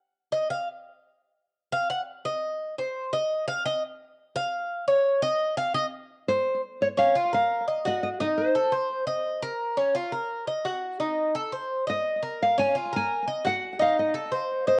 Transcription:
0.32 D#5
0.50 F5
1.73 F5
1.90 F#5
2.25 D#5
2.78 C5
3.13 D#5
3.48 F5
3.66 D#5
4.36 F5
4.88 C#5
5.22 D#5
5.57 F5
5.74 D#5
6.28 C5
6.82 C#5
6.97 C#4 F5
7.15 F4
7.33 A#4 F5
7.68 D#5
7.85 F#4 D#5
8.03 D#5
8.20 D#4 D#5
8.37 C5
8.55 A4
8.72 C5
9.07 D#5
9.42 A#4
9.77 C#4
9.95 F4
10.12 A#4
10.47 D#5
10.65 F#4
11.00 D#4
11.35 A4
11.52 C5
11.87 D#5
12.23 A#4
12.42 F5
12.58 C#4 G#5
12.75 F4
12.93 A#4 G#5
13.28 D#5
13.45 F#4 F#5
13.79 D#4 F5
13.99 D#5
14.14 A4
14.32 C5
14.67 C5 D#5

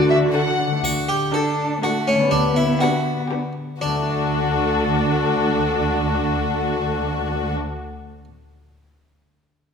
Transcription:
Already playing: D3 D4 F#4
0.09 D5 E5
0.33 F#4 A4 F#5
0.60 D4
0.67 D3
0.72 A3
0.76 D4
0.80 D2 F#4
0.85 triangle
1.09 G4
1.34 D4 F#4 A4
1.83 A3 D4 F#4 A4
2.08 C#4
2.15 D3
2.19 B3
2.23 D4
2.28 D2 D4 G4
2.33 B3
2.56 E4
2.81 D4 F#4 G4 B4
3.31 B3 D4 G4 B4
3.80 D2 D3 D4 F#4 A4
3.88 A3
3.95 D4
4.02 F#4
4.09 D5

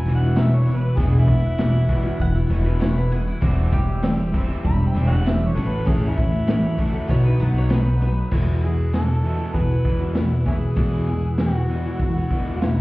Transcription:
Already playing: B4 F#5 G#5 E6
0.05 E1 E2 B2 E3 B3 E4 F#4, open hi-hat
0.15 F#5
0.22 E3 B3 E4 F#4
0.36 E2 B2 E3 B3 E4 F#4 E5, snare, open hi-hat
0.56 C#5
0.66 E2 B2 E3 B3, open hi-hat
0.71 E4 F#4
0.77 B4
0.96 E1 E2 B2 E3 B3 E4 F#4 G#4 F#6, kick, open hi-hat
1.19 E4
1.28 E2 B2 E3 B3 E4 F#4, kick, open hi-hat
1.58 E2 B2 E3 B3 E4 F#4, snare, open hi-hat
1.73 E3 B3 E4 F#4
1.88 E2 B2 E3 B3 E4 F#4, kick, open hi-hat
2.03 E3 B3 E4 F#4
2.19 E1 E2 B2 F#5, kick, open hi-hat
2.34 E3 B3 E4 F#4 E5
2.49 E1 E2 B2 E3 B3 E4 F#4 C#5, open hi-hat
2.64 E3 B3 E4 F#4 B4
2.79 E2 B2 E3 B3 E4 F#4 C#5, snare, open hi-hat
2.98 B4
3.10 E2 B2 E3 B3 E4 F#4 G#4, open hi-hat
3.28 E4
3.41 E1 E3 G3 C4 F#4 C5 E5 E6, kick, open hi-hat
3.71 E3 G3 C4 G4, kick, open hi-hat
4.02 E3 G3 C4 G4, snare, open hi-hat
4.17 G3 C4 G4
4.33 E3 G3 C4 G4, kick, open hi-hat
4.48 G3 C4 G4
4.63 E1 E3 G3 B5, kick, open hi-hat
4.79 G3 C4 G4
4.87 G5
4.94 E1 E3 G3 C4 G4, open hi-hat
5.07 G4 C#5 D#5 F#5
5.11 G3 C4
5.24 E3 G3 C4 G4, snare, open hi-hat
5.28 E5
5.48 C#5
5.53 A1 A2 E3 A3 C#4 A4 F#5 C#6
5.57 F#4, open hi-hat
5.68 B4
5.85 A2 E3 A3 C#4 F#4, kick, open hi-hat
5.89 G#4
6.09 E4
6.15 A2 E3 A3 C#4 F#4, kick, open hi-hat
6.47 A2 E3 A3 C#4 F#4, snare, open hi-hat
6.78 A2 E3 A3 C#4 F#4, kick, open hi-hat
6.92 A3 C#4 F#4
7.07 B1 B2 F#3 B3 D#4 F#4 B4 C#5 D#6, kick, open hi-hat
7.22 B3 D#4 F#4 B4
7.38 B1 B2 F#3 B3 D#4 F#4 F#5, open hi-hat
7.54 B3 D#4 F#4 C#5
7.69 B2 F#3 B3 D#4 F#4, snare, open hi-hat
7.74 B4
8.00 B2 F#3 B3 D#4 F#4, open hi-hat
8.05 B4
8.28 E2 B2 B4 F#5 E6, kick, crash
8.32 E3 B3 E4 F#4
8.62 E2 B2 E3 B3 E4 F#4 G#4
8.92 E2 B2 E3 B3 E4 F#4 A4, snare, open hi-hat
9.23 E2 B2 E3 B3 E4 F#4
9.39 E3 B3 E4 F#4
9.54 E2 B2 F#4 G#4 B4, kick, open hi-hat
9.69 E3 B3 E4 F#4
9.84 E2 B2 E3 B3 E4 F#4, kick
10.00 E3 B3 E4 F#4
10.14 E2 B2 E3 B3 E4 F#4, snare, open hi-hat
10.45 E2 B2 E3 B3 C#4 E4 F#4 G#4, kick
10.76 E2 B2 E3 B3 E4 F#4, kick, open hi-hat
11.07 E2 B2 E3 B3 E4 F#4
11.37 E2 B2 E3 B3 E4 F#4, snare, open hi-hat
11.42 F#4
11.53 E3 B3 E4 F#4
11.68 E2 B2 E3 B3 E4
11.72 F#4
11.85 E3 B3 E4 F#4
11.99 E2 B2 F#4, kick, open hi-hat
12.15 E3 B3 E4 F#4
12.30 E2 B2 E3 B3 E4 F#4, kick
12.46 E3 B3 E4 F#4
12.61 E2 B2 E3 B3 E4 F#4, snare, open hi-hat

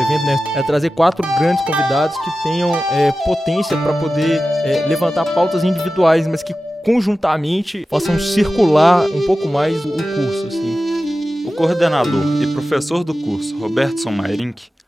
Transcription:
Already playing: A2 A4 A5
0.46 A4
1.22 G4 G5
1.50 E4
1.67 A4
1.71 G4 G5
1.79 E5
1.86 G5
2.15 C6
2.21 A5
2.70 G4 G5
3.17 E5 G5
3.24 E5
3.56 D6
3.61 C6
3.65 G5 A5
3.70 D3 D4 D5 E5
3.74 D5
4.22 A3
4.74 D4
5.26 E4
5.79 A4
7.91 G4
8.00 E4
8.05 G3 G4
9.49 A4
9.92 A4
9.98 G3 G4
10.51 E4
11.04 D4
11.55 C5
12.04 D3 D4
13.10 D4
13.59 E4
14.10 D4

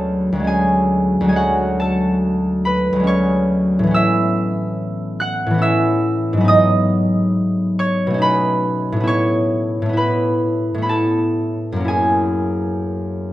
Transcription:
Already playing: D2 F#3 G#3 A3 C#4 D4 F#4 A4 B4 F#5 A5 B5
0.33 D2 F#3
0.39 G#3
0.44 C#4 G#5
0.48 G#4
1.21 D2 F#3
1.28 G#3 G#5
1.32 C#4
1.36 F#4 F#5
1.80 A4 A5
2.65 B4 B5
2.93 D2 F#3
3.00 G#3 C#4
3.07 C#5 C#6
3.79 A2
3.84 E3 B3
3.91 C#4 E6
3.96 E5
5.20 F#5 F#6
5.47 A2
5.51 E3 B3
5.58 C#4 E6
5.63 E5
6.33 G#2
6.37 F#3 B3
6.44 D#4 D#6
6.49 D#5
7.79 C#5 C#6
8.07 B2 A3
8.14 C#4
8.18 D#4 B5
8.23 B4
8.92 A2 A3
9.00 B3 E4
9.07 C#5 C#6
9.82 A2 A3
9.89 B3
9.93 E4 B5
9.98 B4
10.75 A2 A3
10.82 B3 B5
10.86 E4 A5
10.91 A4
11.72 F#2 A#3
11.80 C#4
11.85 E4 G#4 G#5

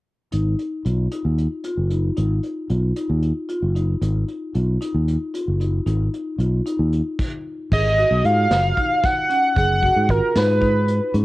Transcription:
0.32 G#1 D#4, closed hi-hat
0.59 closed hi-hat
0.85 B1 F4, closed hi-hat
1.11 D#4, closed hi-hat
1.25 D#2
1.38 closed hi-hat
1.64 F4, closed hi-hat
1.77 F#1
1.90 D#4, closed hi-hat
2.17 G#1 D#4, closed hi-hat
2.43 closed hi-hat
2.70 B1 F4, closed hi-hat
2.96 D#4, closed hi-hat
3.09 D#2
3.22 closed hi-hat
3.49 F4, closed hi-hat
3.62 F#1
3.75 D#4, closed hi-hat
4.01 G#1 D#4, closed hi-hat
4.28 closed hi-hat
4.54 B1 F4, closed hi-hat
4.81 D#4, closed hi-hat
4.94 D#2
5.08 closed hi-hat
5.34 F4, closed hi-hat
5.48 F#1
5.60 D#4, closed hi-hat
5.86 G#1 D#4, closed hi-hat
6.14 closed hi-hat
6.38 B1 F4, closed hi-hat
6.66 D#4, closed hi-hat
6.79 D#2
6.93 closed hi-hat
7.19 kick, crash
7.72 G#1 G#4 D#5, kick, crash
7.98 F#4, closed hi-hat
8.11 B1
8.24 G#2 F4 F5, closed hi-hat
8.51 F#1, snare, closed hi-hat
8.77 D#4, kick, closed hi-hat
9.04 F#5, kick, snare, closed hi-hat
9.30 C#4, closed hi-hat
9.56 F#1 G#4 F#5, kick, closed hi-hat
9.83 F#4, kick, closed hi-hat
9.96 G#2
10.09 G#1 F4 A#4, kick, closed hi-hat
10.36 G#2 B4, snare, closed hi-hat
10.61 D#4, kick, closed hi-hat
10.88 closed hi-hat
11.14 G#2 C#4, closed hi-hat

